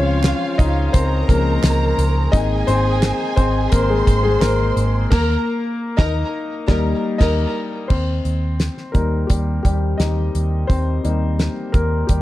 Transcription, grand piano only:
Already playing: F3 G#3 C4 C#4 C5 C#5
0.58 D#4 D#5
0.93 C4 C5
1.28 F3 G#3 A#3 C#4 A#4
2.32 G#3 A#3 C4 D#4 D#5
2.67 C4 C5
3.36 C4 C5
3.71 A#3 A#4
3.88 G#3 G#4
4.23 G#3 G#4
4.41 A#3 A#4
5.10 A#3 A#4
5.97 D#4 D#5
6.68 G3 A#3 D#4
7.18 D#4 D#5
7.88 C4 C5
8.92 G3 A#3 D#4 A#4
9.27 G3 G4
9.63 G3 G4
9.98 D#4 D#5
10.67 C4 C5
11.04 G3 A#3 D#4
11.72 A#3 A#4
12.07 G3 G4

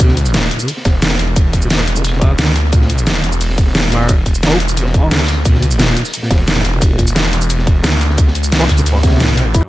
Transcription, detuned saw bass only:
Already playing: D2
0.85 E1
1.19 E1
1.36 E1
1.87 E1
2.39 D2
3.24 E1
4.09 E1
4.60 E1
5.11 D2
6.31 E1
6.65 E1
6.82 E1
7.33 E1
7.84 D2
8.43 C#2
8.69 D2
9.55 E1

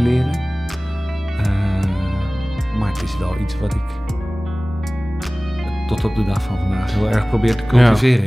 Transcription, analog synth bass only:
Already playing: E2
0.34 D2
0.72 D2
1.46 B1
1.84 C2
2.59 A#1
4.10 D#2
4.87 C#2
5.24 C#2
5.99 G#1
6.37 B1
7.13 A1

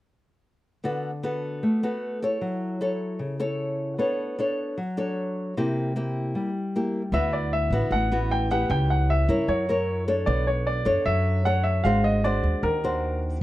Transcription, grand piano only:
7.14 E5
7.33 D5
7.53 E5
7.92 F#5
8.31 G5
8.51 F#5
8.71 G5
8.90 F#5
9.10 E5
9.48 C#5
10.26 D5
10.47 C#5
10.67 D5
11.06 E5
11.45 F#5
11.64 E5
11.84 F5
12.04 D#5
12.24 D5
12.63 A#4

